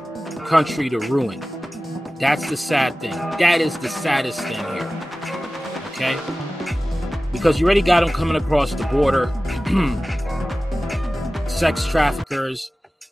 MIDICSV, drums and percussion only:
0, 0, Header, 1, 2, 480
1, 0, Start_track
1, 0, Key_signature, 1, "minor"
1, 0, Tempo, 422535
1, 1854, Time_signature, 4, 2, 24, 8
1, 13901, End_track
2, 0, Start_track
2, 0, Title_t, "Drums"
2, 56, Note_on_c, 9, 42, 55
2, 170, Note_off_c, 9, 42, 0
2, 173, Note_on_c, 9, 45, 61
2, 173, Note_on_c, 9, 46, 101
2, 287, Note_off_c, 9, 45, 0
2, 287, Note_off_c, 9, 46, 0
2, 297, Note_on_c, 9, 39, 43
2, 297, Note_on_c, 9, 42, 54
2, 411, Note_off_c, 9, 39, 0
2, 411, Note_off_c, 9, 42, 0
2, 413, Note_on_c, 9, 36, 116
2, 413, Note_on_c, 9, 42, 78
2, 527, Note_off_c, 9, 36, 0
2, 527, Note_off_c, 9, 42, 0
2, 537, Note_on_c, 9, 42, 54
2, 651, Note_off_c, 9, 42, 0
2, 653, Note_on_c, 9, 39, 52
2, 653, Note_on_c, 9, 46, 104
2, 767, Note_off_c, 9, 39, 0
2, 767, Note_off_c, 9, 46, 0
2, 777, Note_on_c, 9, 42, 55
2, 777, Note_on_c, 9, 45, 65
2, 890, Note_off_c, 9, 42, 0
2, 890, Note_off_c, 9, 45, 0
2, 893, Note_on_c, 9, 36, 111
2, 893, Note_on_c, 9, 39, 51
2, 893, Note_on_c, 9, 42, 64
2, 1006, Note_off_c, 9, 39, 0
2, 1006, Note_off_c, 9, 42, 0
2, 1007, Note_off_c, 9, 36, 0
2, 1016, Note_on_c, 9, 42, 57
2, 1130, Note_off_c, 9, 42, 0
2, 1133, Note_on_c, 9, 46, 100
2, 1247, Note_off_c, 9, 46, 0
2, 1257, Note_on_c, 9, 42, 54
2, 1370, Note_off_c, 9, 42, 0
2, 1373, Note_on_c, 9, 36, 114
2, 1373, Note_on_c, 9, 45, 65
2, 1373, Note_on_c, 9, 46, 64
2, 1487, Note_off_c, 9, 36, 0
2, 1487, Note_off_c, 9, 45, 0
2, 1487, Note_off_c, 9, 46, 0
2, 1496, Note_on_c, 9, 42, 55
2, 1610, Note_off_c, 9, 42, 0
2, 1613, Note_on_c, 9, 39, 59
2, 1613, Note_on_c, 9, 46, 108
2, 1726, Note_off_c, 9, 39, 0
2, 1726, Note_off_c, 9, 46, 0
2, 1736, Note_on_c, 9, 42, 55
2, 1850, Note_off_c, 9, 42, 0
2, 1853, Note_on_c, 9, 36, 115
2, 1853, Note_on_c, 9, 39, 59
2, 1853, Note_on_c, 9, 42, 84
2, 1967, Note_off_c, 9, 36, 0
2, 1967, Note_off_c, 9, 39, 0
2, 1967, Note_off_c, 9, 42, 0
2, 1977, Note_on_c, 9, 42, 55
2, 1977, Note_on_c, 9, 45, 65
2, 2090, Note_off_c, 9, 42, 0
2, 2090, Note_off_c, 9, 45, 0
2, 2093, Note_on_c, 9, 46, 107
2, 2206, Note_off_c, 9, 46, 0
2, 2217, Note_on_c, 9, 42, 53
2, 2330, Note_off_c, 9, 42, 0
2, 2333, Note_on_c, 9, 36, 127
2, 2333, Note_on_c, 9, 42, 81
2, 2446, Note_off_c, 9, 42, 0
2, 2447, Note_off_c, 9, 36, 0
2, 2456, Note_on_c, 9, 42, 56
2, 2570, Note_off_c, 9, 42, 0
2, 2572, Note_on_c, 9, 39, 66
2, 2572, Note_on_c, 9, 45, 63
2, 2572, Note_on_c, 9, 46, 109
2, 2686, Note_off_c, 9, 39, 0
2, 2686, Note_off_c, 9, 45, 0
2, 2686, Note_off_c, 9, 46, 0
2, 2696, Note_on_c, 9, 42, 59
2, 2810, Note_off_c, 9, 42, 0
2, 2812, Note_on_c, 9, 39, 69
2, 2812, Note_on_c, 9, 42, 65
2, 2813, Note_on_c, 9, 36, 121
2, 2926, Note_off_c, 9, 39, 0
2, 2926, Note_off_c, 9, 42, 0
2, 2927, Note_off_c, 9, 36, 0
2, 2936, Note_on_c, 9, 42, 56
2, 3050, Note_off_c, 9, 42, 0
2, 3053, Note_on_c, 9, 46, 103
2, 3166, Note_off_c, 9, 46, 0
2, 3177, Note_on_c, 9, 39, 59
2, 3177, Note_on_c, 9, 42, 54
2, 3177, Note_on_c, 9, 45, 64
2, 3290, Note_off_c, 9, 39, 0
2, 3290, Note_off_c, 9, 42, 0
2, 3290, Note_off_c, 9, 45, 0
2, 3293, Note_on_c, 9, 36, 121
2, 3293, Note_on_c, 9, 42, 84
2, 3407, Note_off_c, 9, 36, 0
2, 3407, Note_off_c, 9, 42, 0
2, 3417, Note_on_c, 9, 42, 53
2, 3531, Note_off_c, 9, 42, 0
2, 3533, Note_on_c, 9, 39, 73
2, 3533, Note_on_c, 9, 46, 109
2, 3647, Note_off_c, 9, 39, 0
2, 3647, Note_off_c, 9, 46, 0
2, 3657, Note_on_c, 9, 42, 56
2, 3771, Note_off_c, 9, 42, 0
2, 3773, Note_on_c, 9, 36, 123
2, 3773, Note_on_c, 9, 39, 75
2, 3773, Note_on_c, 9, 42, 82
2, 3773, Note_on_c, 9, 45, 66
2, 3887, Note_off_c, 9, 36, 0
2, 3887, Note_off_c, 9, 39, 0
2, 3887, Note_off_c, 9, 42, 0
2, 3887, Note_off_c, 9, 45, 0
2, 3897, Note_on_c, 9, 42, 53
2, 4011, Note_off_c, 9, 42, 0
2, 4013, Note_on_c, 9, 39, 77
2, 4013, Note_on_c, 9, 46, 113
2, 4127, Note_off_c, 9, 39, 0
2, 4127, Note_off_c, 9, 46, 0
2, 4137, Note_on_c, 9, 42, 53
2, 4251, Note_off_c, 9, 42, 0
2, 4253, Note_on_c, 9, 36, 127
2, 4253, Note_on_c, 9, 39, 76
2, 4253, Note_on_c, 9, 42, 81
2, 4367, Note_off_c, 9, 36, 0
2, 4367, Note_off_c, 9, 39, 0
2, 4367, Note_off_c, 9, 42, 0
2, 4377, Note_on_c, 9, 42, 55
2, 4377, Note_on_c, 9, 45, 65
2, 4491, Note_off_c, 9, 42, 0
2, 4491, Note_off_c, 9, 45, 0
2, 4494, Note_on_c, 9, 39, 82
2, 4494, Note_on_c, 9, 46, 112
2, 4608, Note_off_c, 9, 39, 0
2, 4608, Note_off_c, 9, 46, 0
2, 4618, Note_on_c, 9, 42, 57
2, 4732, Note_off_c, 9, 42, 0
2, 4733, Note_on_c, 9, 36, 124
2, 4735, Note_on_c, 9, 39, 85
2, 4735, Note_on_c, 9, 42, 61
2, 4847, Note_off_c, 9, 36, 0
2, 4848, Note_off_c, 9, 39, 0
2, 4848, Note_off_c, 9, 42, 0
2, 4858, Note_on_c, 9, 42, 56
2, 4972, Note_off_c, 9, 42, 0
2, 4974, Note_on_c, 9, 39, 83
2, 4974, Note_on_c, 9, 45, 62
2, 4974, Note_on_c, 9, 46, 114
2, 5088, Note_off_c, 9, 39, 0
2, 5088, Note_off_c, 9, 45, 0
2, 5088, Note_off_c, 9, 46, 0
2, 5098, Note_on_c, 9, 42, 56
2, 5212, Note_off_c, 9, 42, 0
2, 5213, Note_on_c, 9, 36, 127
2, 5214, Note_on_c, 9, 39, 89
2, 5214, Note_on_c, 9, 46, 65
2, 5327, Note_off_c, 9, 36, 0
2, 5328, Note_off_c, 9, 39, 0
2, 5328, Note_off_c, 9, 46, 0
2, 5337, Note_on_c, 9, 42, 53
2, 5451, Note_off_c, 9, 42, 0
2, 5453, Note_on_c, 9, 39, 93
2, 5453, Note_on_c, 9, 46, 115
2, 5567, Note_off_c, 9, 39, 0
2, 5567, Note_off_c, 9, 46, 0
2, 5577, Note_on_c, 9, 42, 56
2, 5577, Note_on_c, 9, 45, 66
2, 5691, Note_off_c, 9, 42, 0
2, 5691, Note_off_c, 9, 45, 0
2, 5693, Note_on_c, 9, 36, 126
2, 5694, Note_on_c, 9, 39, 90
2, 5694, Note_on_c, 9, 42, 82
2, 5807, Note_off_c, 9, 36, 0
2, 5807, Note_off_c, 9, 39, 0
2, 5807, Note_off_c, 9, 42, 0
2, 5817, Note_on_c, 9, 39, 86
2, 5817, Note_on_c, 9, 42, 55
2, 5931, Note_off_c, 9, 39, 0
2, 5931, Note_off_c, 9, 42, 0
2, 5933, Note_on_c, 9, 39, 98
2, 5933, Note_on_c, 9, 46, 113
2, 6047, Note_off_c, 9, 39, 0
2, 6047, Note_off_c, 9, 46, 0
2, 6057, Note_on_c, 9, 39, 84
2, 6057, Note_on_c, 9, 42, 51
2, 6171, Note_off_c, 9, 39, 0
2, 6171, Note_off_c, 9, 42, 0
2, 6173, Note_on_c, 9, 36, 127
2, 6173, Note_on_c, 9, 39, 94
2, 6173, Note_on_c, 9, 42, 78
2, 6173, Note_on_c, 9, 45, 67
2, 6287, Note_off_c, 9, 36, 0
2, 6287, Note_off_c, 9, 39, 0
2, 6287, Note_off_c, 9, 42, 0
2, 6287, Note_off_c, 9, 45, 0
2, 6297, Note_on_c, 9, 39, 87
2, 6297, Note_on_c, 9, 42, 55
2, 6410, Note_off_c, 9, 39, 0
2, 6410, Note_off_c, 9, 42, 0
2, 6413, Note_on_c, 9, 39, 101
2, 6413, Note_on_c, 9, 46, 112
2, 6527, Note_off_c, 9, 39, 0
2, 6527, Note_off_c, 9, 46, 0
2, 6536, Note_on_c, 9, 39, 92
2, 6536, Note_on_c, 9, 42, 55
2, 6650, Note_off_c, 9, 39, 0
2, 6650, Note_off_c, 9, 42, 0
2, 6653, Note_on_c, 9, 36, 126
2, 6653, Note_on_c, 9, 39, 107
2, 6653, Note_on_c, 9, 42, 62
2, 6766, Note_off_c, 9, 39, 0
2, 6766, Note_off_c, 9, 42, 0
2, 6767, Note_off_c, 9, 36, 0
2, 6777, Note_on_c, 9, 39, 91
2, 6777, Note_on_c, 9, 42, 54
2, 6777, Note_on_c, 9, 45, 68
2, 6890, Note_off_c, 9, 39, 0
2, 6890, Note_off_c, 9, 42, 0
2, 6890, Note_off_c, 9, 45, 0
2, 6892, Note_on_c, 9, 39, 105
2, 6892, Note_on_c, 9, 46, 114
2, 7006, Note_off_c, 9, 39, 0
2, 7006, Note_off_c, 9, 46, 0
2, 7017, Note_on_c, 9, 39, 93
2, 7017, Note_on_c, 9, 42, 52
2, 7130, Note_off_c, 9, 39, 0
2, 7130, Note_off_c, 9, 42, 0
2, 7133, Note_on_c, 9, 38, 114
2, 7246, Note_off_c, 9, 38, 0
2, 7497, Note_on_c, 9, 38, 83
2, 7610, Note_off_c, 9, 38, 0
2, 7613, Note_on_c, 9, 36, 119
2, 7613, Note_on_c, 9, 42, 85
2, 7613, Note_on_c, 9, 49, 106
2, 7727, Note_off_c, 9, 36, 0
2, 7727, Note_off_c, 9, 42, 0
2, 7727, Note_off_c, 9, 49, 0
2, 7737, Note_on_c, 9, 42, 56
2, 7851, Note_off_c, 9, 42, 0
2, 7853, Note_on_c, 9, 46, 109
2, 7967, Note_off_c, 9, 46, 0
2, 7977, Note_on_c, 9, 42, 55
2, 8091, Note_off_c, 9, 42, 0
2, 8093, Note_on_c, 9, 39, 118
2, 8093, Note_on_c, 9, 42, 83
2, 8094, Note_on_c, 9, 36, 125
2, 8207, Note_off_c, 9, 36, 0
2, 8207, Note_off_c, 9, 39, 0
2, 8207, Note_off_c, 9, 42, 0
2, 8217, Note_on_c, 9, 42, 58
2, 8331, Note_off_c, 9, 42, 0
2, 8333, Note_on_c, 9, 45, 92
2, 8333, Note_on_c, 9, 46, 110
2, 8447, Note_off_c, 9, 45, 0
2, 8447, Note_off_c, 9, 46, 0
2, 8457, Note_on_c, 9, 42, 58
2, 8571, Note_off_c, 9, 42, 0
2, 8573, Note_on_c, 9, 42, 64
2, 8574, Note_on_c, 9, 36, 121
2, 8687, Note_off_c, 9, 36, 0
2, 8687, Note_off_c, 9, 42, 0
2, 8697, Note_on_c, 9, 39, 41
2, 8697, Note_on_c, 9, 42, 57
2, 8697, Note_on_c, 9, 45, 82
2, 8810, Note_off_c, 9, 39, 0
2, 8810, Note_off_c, 9, 42, 0
2, 8810, Note_off_c, 9, 45, 0
2, 8813, Note_on_c, 9, 46, 103
2, 8927, Note_off_c, 9, 46, 0
2, 8937, Note_on_c, 9, 42, 56
2, 8937, Note_on_c, 9, 45, 89
2, 9050, Note_off_c, 9, 42, 0
2, 9050, Note_off_c, 9, 45, 0
2, 9053, Note_on_c, 9, 36, 117
2, 9053, Note_on_c, 9, 39, 127
2, 9053, Note_on_c, 9, 46, 63
2, 9166, Note_off_c, 9, 39, 0
2, 9166, Note_off_c, 9, 46, 0
2, 9167, Note_off_c, 9, 36, 0
2, 9176, Note_on_c, 9, 42, 56
2, 9290, Note_off_c, 9, 42, 0
2, 9293, Note_on_c, 9, 46, 112
2, 9406, Note_off_c, 9, 46, 0
2, 9417, Note_on_c, 9, 42, 57
2, 9417, Note_on_c, 9, 45, 84
2, 9530, Note_off_c, 9, 42, 0
2, 9530, Note_off_c, 9, 45, 0
2, 9533, Note_on_c, 9, 36, 118
2, 9533, Note_on_c, 9, 42, 83
2, 9647, Note_off_c, 9, 36, 0
2, 9647, Note_off_c, 9, 42, 0
2, 9657, Note_on_c, 9, 42, 55
2, 9771, Note_off_c, 9, 42, 0
2, 9773, Note_on_c, 9, 46, 118
2, 9887, Note_off_c, 9, 46, 0
2, 9897, Note_on_c, 9, 42, 56
2, 10010, Note_off_c, 9, 42, 0
2, 10013, Note_on_c, 9, 36, 127
2, 10013, Note_on_c, 9, 39, 120
2, 10013, Note_on_c, 9, 42, 81
2, 10126, Note_off_c, 9, 39, 0
2, 10126, Note_off_c, 9, 42, 0
2, 10127, Note_off_c, 9, 36, 0
2, 10137, Note_on_c, 9, 42, 57
2, 10251, Note_off_c, 9, 42, 0
2, 10253, Note_on_c, 9, 45, 90
2, 10253, Note_on_c, 9, 46, 109
2, 10367, Note_off_c, 9, 45, 0
2, 10367, Note_off_c, 9, 46, 0
2, 10377, Note_on_c, 9, 42, 59
2, 10491, Note_off_c, 9, 42, 0
2, 10493, Note_on_c, 9, 36, 122
2, 10494, Note_on_c, 9, 46, 64
2, 10607, Note_off_c, 9, 36, 0
2, 10607, Note_off_c, 9, 46, 0
2, 10617, Note_on_c, 9, 42, 56
2, 10617, Note_on_c, 9, 45, 81
2, 10731, Note_off_c, 9, 42, 0
2, 10731, Note_off_c, 9, 45, 0
2, 10733, Note_on_c, 9, 46, 108
2, 10847, Note_off_c, 9, 46, 0
2, 10857, Note_on_c, 9, 42, 56
2, 10857, Note_on_c, 9, 45, 91
2, 10971, Note_off_c, 9, 42, 0
2, 10971, Note_off_c, 9, 45, 0
2, 10973, Note_on_c, 9, 36, 126
2, 10974, Note_on_c, 9, 39, 122
2, 10974, Note_on_c, 9, 42, 89
2, 11087, Note_off_c, 9, 36, 0
2, 11087, Note_off_c, 9, 39, 0
2, 11087, Note_off_c, 9, 42, 0
2, 11097, Note_on_c, 9, 42, 55
2, 11211, Note_off_c, 9, 42, 0
2, 11213, Note_on_c, 9, 46, 114
2, 11327, Note_off_c, 9, 46, 0
2, 11337, Note_on_c, 9, 42, 56
2, 11337, Note_on_c, 9, 45, 83
2, 11451, Note_off_c, 9, 42, 0
2, 11451, Note_off_c, 9, 45, 0
2, 11453, Note_on_c, 9, 36, 120
2, 11453, Note_on_c, 9, 42, 85
2, 11567, Note_off_c, 9, 36, 0
2, 11567, Note_off_c, 9, 42, 0
2, 11577, Note_on_c, 9, 42, 58
2, 11691, Note_off_c, 9, 42, 0
2, 11694, Note_on_c, 9, 46, 111
2, 11807, Note_off_c, 9, 46, 0
2, 11817, Note_on_c, 9, 42, 55
2, 11931, Note_off_c, 9, 42, 0
2, 11933, Note_on_c, 9, 36, 127
2, 11933, Note_on_c, 9, 39, 113
2, 11933, Note_on_c, 9, 42, 83
2, 12047, Note_off_c, 9, 36, 0
2, 12047, Note_off_c, 9, 39, 0
2, 12047, Note_off_c, 9, 42, 0
2, 12057, Note_on_c, 9, 42, 57
2, 12170, Note_off_c, 9, 42, 0
2, 12173, Note_on_c, 9, 45, 97
2, 12173, Note_on_c, 9, 46, 116
2, 12287, Note_off_c, 9, 45, 0
2, 12287, Note_off_c, 9, 46, 0
2, 12297, Note_on_c, 9, 42, 57
2, 12410, Note_off_c, 9, 42, 0
2, 12413, Note_on_c, 9, 36, 126
2, 12413, Note_on_c, 9, 42, 66
2, 12527, Note_off_c, 9, 36, 0
2, 12527, Note_off_c, 9, 42, 0
2, 12537, Note_on_c, 9, 39, 37
2, 12537, Note_on_c, 9, 42, 55
2, 12537, Note_on_c, 9, 45, 85
2, 12651, Note_off_c, 9, 39, 0
2, 12651, Note_off_c, 9, 42, 0
2, 12651, Note_off_c, 9, 45, 0
2, 12654, Note_on_c, 9, 46, 110
2, 12767, Note_off_c, 9, 46, 0
2, 12777, Note_on_c, 9, 42, 57
2, 12777, Note_on_c, 9, 45, 93
2, 12891, Note_off_c, 9, 42, 0
2, 12891, Note_off_c, 9, 45, 0
2, 12893, Note_on_c, 9, 36, 127
2, 12893, Note_on_c, 9, 39, 121
2, 12893, Note_on_c, 9, 46, 67
2, 13007, Note_off_c, 9, 36, 0
2, 13007, Note_off_c, 9, 39, 0
2, 13007, Note_off_c, 9, 46, 0
2, 13017, Note_on_c, 9, 42, 55
2, 13131, Note_off_c, 9, 42, 0
2, 13133, Note_on_c, 9, 46, 116
2, 13247, Note_off_c, 9, 46, 0
2, 13257, Note_on_c, 9, 42, 56
2, 13257, Note_on_c, 9, 45, 84
2, 13371, Note_off_c, 9, 42, 0
2, 13371, Note_off_c, 9, 45, 0
2, 13373, Note_on_c, 9, 36, 123
2, 13373, Note_on_c, 9, 42, 82
2, 13487, Note_off_c, 9, 36, 0
2, 13487, Note_off_c, 9, 42, 0
2, 13496, Note_on_c, 9, 42, 55
2, 13610, Note_off_c, 9, 42, 0
2, 13613, Note_on_c, 9, 46, 113
2, 13727, Note_off_c, 9, 46, 0
2, 13737, Note_on_c, 9, 42, 52
2, 13851, Note_off_c, 9, 42, 0
2, 13853, Note_on_c, 9, 36, 127
2, 13853, Note_on_c, 9, 39, 117
2, 13853, Note_on_c, 9, 42, 76
2, 13901, Note_off_c, 9, 36, 0
2, 13901, Note_off_c, 9, 39, 0
2, 13901, Note_off_c, 9, 42, 0
2, 13901, End_track
0, 0, End_of_file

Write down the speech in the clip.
country to ruin. That's the sad thing. That is the saddest thing here. Okay? Because you already got them coming across the border sex traffickers,